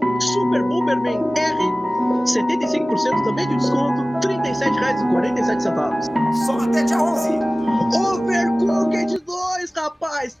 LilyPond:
<<
  \new Staff \with { instrumentName = "Upright piano" } { \time 4/4 \key b \major \tempo 4 = 79 \tuplet 3/2 { r8 ais''8 b'8 ais''8 dis''8 ais''8 b''8 ais''8 b'8 ais''8 dis''8 ais''8 } | \tuplet 3/2 { r8 gis''8 b'8 gis''8 e''8 gis''8 b''8 gis''8 b'8 gis''8 e''8 gis''8 } | \tuplet 3/2 { r8 g''8 ais'8 g''8 dis''8 g''8 ais''8 g''8 ais'8 g''8 dis''8 g''8 } | }
  \new Staff \with { instrumentName = "Upright piano" } { \time 4/4 \key b \major <b, b''>8 b4 dis'8 fis8 b4 dis'8 | <cis, b''>8 b4 r8 gis,8 b4 r8 | <dis, ais''>8 ais4 dis'8 ais,8 ais4 dis'8 | }
>>